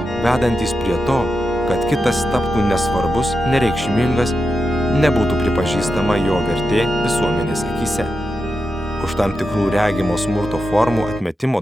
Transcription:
0.06 1.89 D1 medium
0.06 1.89 D2 medium
0.06 1.89 G#3 soft
0.06 1.89 A#3 soft
0.06 1.89 F4 soft
0.06 1.89 A#4 loud
1.93 3.74 D#1 medium
1.93 3.74 D#2 medium
1.93 3.74 G3 soft
1.93 3.74 A#3 medium
1.93 3.74 G4 medium
1.93 3.28 G5 loud
3.32 3.71 F5 loud
3.78 5.58 D#1 medium
3.78 5.58 D#2 medium
3.78 5.58 G#3 soft
3.78 5.58 C4 soft
3.78 5.58 F4 soft
3.78 4.67 D#5 medium
4.70 5.59 D#5 loud
5.61 7.42 D1 medium
5.61 7.42 D2 medium
5.61 7.42 G#3 soft
5.61 7.42 A#3 soft
5.61 7.42 F4 soft
5.61 7.43 F5 loud
7.46 9.31 D#1 soft
7.46 9.31 D#2 soft
7.46 9.31 G3 soft
7.46 9.31 A#3 soft
7.46 9.31 D#4 soft
7.46 8.39 G4 medium
8.42 9.32 D#5 loud
9.35 11.22 G#1 medium
9.35 11.22 G#2 medium
9.35 11.22 D#3 soft
9.35 11.22 G#3 soft
9.35 11.22 D#4 soft
9.35 10.28 D5 medium
10.30 11.22 C5 medium

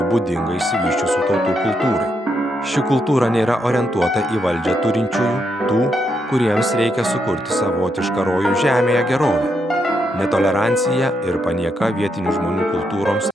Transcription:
0.00 0.21 B3 medium
0.00 0.21 C#4 soft
0.00 0.21 D4 medium
0.00 0.21 F4 medium
0.35 0.77 G#1 medium
0.61 0.72 F#5 medium
0.74 0.82 E5 medium
0.83 1.17 B3 medium
0.83 1.17 C#4 soft
0.83 1.17 D4 soft
0.83 1.17 F4 medium
0.83 1.00 F5 medium
0.98 1.14 G#4 medium
1.08 1.19 B4 medium
1.22 1.30 D5 medium
1.32 1.73 F#2 medium
1.32 1.73 F#3 medium
1.32 1.48 C#5 medium
1.46 1.62 E5 medium
1.56 1.67 F#5 medium
1.68 1.77 D#5 medium
1.79 2.12 G#3 medium
1.79 2.12 A3 medium
1.79 2.13 E4 medium
1.79 2.13 F#4 medium
1.79 2.70 E5 medium
2.26 2.68 C#2 medium
2.26 2.68 C#3 medium
2.73 3.07 G#3 medium
2.73 3.07 A3 medium
2.73 3.08 E4 soft
2.73 3.07 F#4 medium
3.21 3.63 A1 medium
3.69 4.03 A3 medium
3.69 4.03 C4 medium
3.69 4.03 G4 medium
4.02 4.61 F#5 loud
4.17 4.58 D2 medium
4.65 4.98 B3 medium
4.65 4.98 C4 soft
4.65 4.98 D4 soft
4.65 4.98 E4 soft
4.65 4.99 F#4 medium
4.65 5.10 E5 medium
5.13 5.54 G2 medium
5.13 5.89 D5 medium
5.60 5.93 G3 medium
5.60 5.93 A3 soft
5.60 5.94 B3 medium
5.60 5.94 F#4 medium
5.93 6.51 F#5 loud
6.07 6.49 D2 medium
6.55 6.88 G3 medium
6.55 6.88 A3 medium
6.55 6.89 B3 soft
6.55 6.89 F#4 medium
6.55 7.00 E5 medium
7.02 7.44 B1 medium
7.02 7.79 D#5 medium
7.50 7.84 A3 medium
7.50 7.84 B3 medium
7.50 7.84 C#4 soft
7.50 7.84 D#4 medium
7.98 8.39 G2 medium
8.45 8.79 G3 medium
8.45 8.76 A#3 medium
8.45 8.78 B3 medium
8.45 8.79 D#4 medium
8.45 8.79 F4 medium
8.45 8.78 A#4 medium
8.76 8.93 B3 medium
8.76 8.93 B4 medium
8.91 9.34 C2 medium
8.91 9.34 E3 medium
8.91 9.23 C4 medium
8.91 9.25 C5 medium
9.23 9.40 D4 medium
9.23 9.68 D5 medium
9.41 9.74 E3 soft
9.41 9.75 B3 soft
9.41 9.75 C4 soft
9.41 9.75 D4 medium
9.70 9.88 F4 medium
9.70 9.86 F5 medium
9.85 10.20 E5 medium
9.89 10.30 G1 medium
9.89 10.18 E4 medium
10.18 10.27 D4 medium
10.18 10.23 D5 medium
10.34 10.70 E3 medium
10.34 10.69 B3 soft
10.34 10.67 C4 medium
10.34 10.71 D4 medium
10.34 10.68 C5 medium
10.67 11.28 B3 medium
10.67 11.27 B4 medium
10.85 11.26 B1 medium
11.32 11.65 A3 medium
11.32 11.66 B3 soft
11.32 11.66 D4 medium
11.80 12.21 E2 medium
12.26 12.61 F3 soft
12.26 12.57 G#3 medium
12.26 12.61 D4 soft
12.26 12.61 E4 medium
12.26 12.60 G#4 medium
12.58 13.04 A3 medium
12.58 13.08 A4 medium
12.75 13.16 A1 medium
13.05 13.22 C4 medium
13.05 13.31 C5 medium
13.23 13.31 G3 medium
13.23 13.31 A3 soft
13.23 13.31 C4 medium

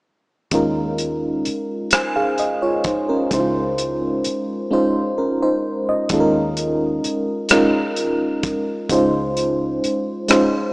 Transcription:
0.51 1.41 D#2 medium
0.51 1.80 G#3 medium
0.51 1.80 C#4 medium
0.51 1.80 D#4 medium
0.51 1.81 F4 medium
0.51 1.81 A#4 medium
0.51 kick medium
0.51 closed hi-hat medium
0.98 closed hi-hat soft
1.45 muted fingered electric bass stroke soft
1.45 closed hi-hat soft
1.91 2.14 C5 soft
1.91 2.14 G#5 medium
1.91 cross-stick medium
1.91 closed hi-hat medium
2.16 2.38 G#4 soft
2.16 2.37 F5 medium
2.38 2.61 D#5 medium
2.38 closed hi-hat soft
2.62 2.84 F4 soft
2.62 2.84 C#5 medium
2.84 3.08 D#4 soft
2.84 3.07 C5 medium
2.84 kick medium
2.84 closed hi-hat soft
3.09 3.30 C#4 soft
3.09 3.52 A#4 soft
3.31 4.20 C#2 medium
3.31 4.59 G#3 medium
3.31 4.59 C#4 medium
3.31 4.60 D#4 medium
3.31 3.38 E4 soft
3.31 4.60 C5 medium
3.31 kick medium
3.31 closed hi-hat medium
3.39 4.63 F4 medium
3.78 closed hi-hat soft
4.24 muted fingered electric bass stroke soft
4.24 closed hi-hat soft
4.71 5.98 G#3 medium
4.71 5.17 C#4 medium
4.71 5.18 D#4 medium
4.71 5.18 F4 medium
4.71 5.18 C5 medium
5.18 5.40 C#4 soft
5.18 5.40 A#4 soft
5.42 5.86 D#4 soft
5.42 5.86 C5 medium
5.89 6.32 D#5 medium
6.09 6.99 D#2 medium
6.09 7.38 G#3 medium
6.09 7.39 C#4 medium
6.09 7.39 D#4 medium
6.09 7.39 F4 medium
6.09 kick medium
6.09 closed hi-hat medium
6.14 6.18 A4 medium
6.20 7.43 A#4 medium
6.57 closed hi-hat soft
7.04 muted fingered electric bass stroke soft
7.04 closed hi-hat soft
7.49 8.78 G#3 medium
7.49 8.78 C#4 medium
7.49 8.79 D#4 medium
7.49 8.79 F4 medium
7.49 cross-stick medium
7.49 closed hi-hat medium
7.53 8.79 A#4 medium
7.96 closed hi-hat soft
8.43 kick medium
8.43 closed hi-hat soft
8.89 9.79 C#2 medium
8.89 10.17 G#3 medium
8.89 10.18 C#4 medium
8.89 10.18 D#4 medium
8.89 10.18 F4 medium
8.89 10.18 C5 medium
8.89 kick medium
8.89 closed hi-hat medium
9.37 closed hi-hat soft
9.84 muted fingered electric bass stroke soft
9.84 closed hi-hat soft
10.28 10.72 G#3 medium
10.28 10.72 C#4 medium
10.28 10.72 D#4 medium
10.28 10.72 F4 medium
10.28 10.72 C5 medium
10.28 cross-stick medium
10.28 closed hi-hat medium

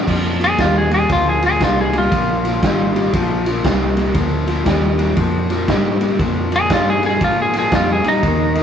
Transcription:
0.07 0.57 F2 medium
0.07 0.37 A#2 medium
0.07 0.37 F3 medium
0.07 kick medium
0.07 snare soft
0.07 crash loud
0.40 0.56 A#2 medium
0.40 0.56 F3 medium
0.40 snare soft
0.40 ride medium
0.44 0.59 G#4 loud
0.58 1.08 D#2 loud
0.58 0.88 A#2 medium
0.58 0.88 G3 loud
0.58 0.76 F4 medium
0.58 kick medium
0.58 snare loud
0.58 ride medium
0.78 0.93 G#4 medium
0.91 1.07 A#2 medium
0.91 1.08 G3 medium
0.91 1.10 G#4 medium
0.91 snare soft
0.91 ride medium
1.09 1.59 D2 medium
1.09 1.39 A#2 medium
1.09 1.39 F3 loud
1.09 1.27 F4 medium
1.09 kick medium
1.09 snare soft
1.09 ride medium
1.29 1.44 G#4 medium
1.43 1.59 A#2 medium
1.43 1.59 F3 medium
1.43 1.61 G#4 medium
1.43 snare soft
1.43 ride medium
1.60 2.10 C2 loud
1.60 1.90 A#2 medium
1.60 1.90 G3 medium
1.60 kick medium
1.60 snare loud
1.60 ride medium
1.64 1.79 F4 medium
1.81 1.96 G#4 medium
1.93 2.09 A#2 medium
1.93 2.10 G3 medium
1.93 snare soft
1.93 ride medium
1.98 3.45 F4 medium
2.11 2.61 A#1 medium
2.11 2.41 A#2 medium
2.11 2.41 F3 loud
2.11 kick medium
2.11 ride medium
2.44 2.60 A#2 medium
2.44 2.60 F3 medium
2.44 snare soft
2.44 ride medium
2.62 3.12 G#1 loud
2.62 2.92 A#2 medium
2.62 2.92 G3 medium
2.62 kick medium
2.62 snare loud
2.62 ride medium
2.95 3.11 A#2 medium
2.95 3.11 G3 medium
2.95 snare soft
2.95 ride medium
3.13 3.63 A#1 medium
3.13 3.43 A#2 medium
3.13 3.43 F3 loud
3.13 kick medium
3.13 snare soft
3.13 ride medium
3.46 3.62 A#2 medium
3.46 3.63 F3 medium
3.46 snare soft
3.46 ride medium
3.64 4.14 C2 loud
3.64 3.93 A#2 medium
3.64 3.94 G3 loud
3.64 kick medium
3.64 snare loud
3.64 ride medium
3.96 4.13 A#2 medium
3.96 4.13 G3 medium
3.96 snare soft
3.96 ride medium
4.14 4.64 D2 medium
4.14 4.44 A#2 medium
4.14 4.44 F3 medium
4.14 kick medium
4.14 snare soft
4.14 ride medium
4.47 4.64 A#2 medium
4.47 4.64 F3 medium
4.47 snare soft
4.47 ride medium
4.65 5.15 D#2 loud
4.65 4.95 A#2 medium
4.65 4.95 G3 medium
4.65 kick medium
4.65 snare loud
4.65 ride medium
4.98 5.14 A#2 medium
4.98 5.15 G3 medium
4.98 snare soft
4.98 ride medium
5.16 5.66 F2 medium
5.16 5.46 A#2 medium
5.16 5.46 F3 loud
5.16 kick medium
5.16 ride medium
5.50 5.66 A#2 medium
5.50 5.66 F3 medium
5.50 snare soft
5.50 ride medium
5.68 6.18 G#2 loud
5.68 5.97 A#2 medium
5.68 5.98 G3 loud
5.68 kick medium
5.68 snare loud
5.68 ride medium
6.00 6.17 A#2 medium
6.00 6.17 G3 medium
6.00 snare soft
6.00 ride medium
6.19 6.69 F2 medium
6.19 6.48 A#2 medium
6.19 6.49 F3 medium
6.19 kick medium
6.19 snare soft
6.19 ride medium
6.51 6.68 A#2 medium
6.51 6.68 F3 medium
6.51 snare soft
6.51 ride medium
6.56 6.71 G#4 loud
6.69 7.19 G2 loud
6.69 6.99 A#2 medium
6.69 6.99 G3 medium
6.69 kick medium
6.69 snare loud
6.69 ride medium
6.74 6.88 F4 medium
6.90 7.05 G#4 medium
7.02 7.19 A#2 medium
7.02 7.19 G3 medium
7.02 snare soft
7.02 ride medium
7.06 7.21 G#4 loud
7.21 7.70 G#2 medium
7.21 7.50 A#2 medium
7.21 7.50 F3 loud
7.21 7.39 F4 medium
7.21 kick medium
7.21 ride medium
7.42 7.56 G#4 loud
7.53 7.70 A#2 medium
7.53 7.70 F3 medium
7.53 snare soft
7.53 ride medium
7.59 7.73 G#4 medium
7.72 8.03 F2 loud
7.72 8.01 A#2 medium
7.72 8.02 G3 medium
7.72 7.90 F4 medium
7.72 kick medium
7.72 snare loud
7.72 ride medium
7.93 8.07 G#4 medium
8.04 8.21 A#2 medium
8.04 8.21 G3 medium
8.04 muted fingered electric bass stroke soft
8.04 snare soft
8.04 ride medium
8.08 8.63 D#4 loud
8.23 8.63 D#2 medium
8.23 8.52 D#3 medium
8.23 8.52 A#3 medium
8.23 kick medium
8.23 ride medium
8.55 8.63 D#3 medium
8.55 8.63 A#3 medium
8.55 snare soft
8.55 ride medium

